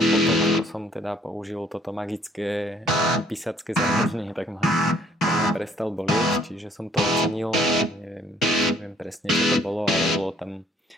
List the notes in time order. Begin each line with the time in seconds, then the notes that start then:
Already playing: E3 G#3 B3 E4
2.88 E3 G#3 B3 E4
3.76 E3 G#3 B3 E4
4.63 E3 G#3 B3 E4
5.21 E3 G#3 B3 E4
6.09 E3 G#3 B3 E4
6.98 E3 G#3 B3 E4
7.54 E3 G#3 B3 E4
8.42 E3 G#3 B3 E4
9.30 E3 G#3 B3 E4
9.88 E3 G#3 B3 E4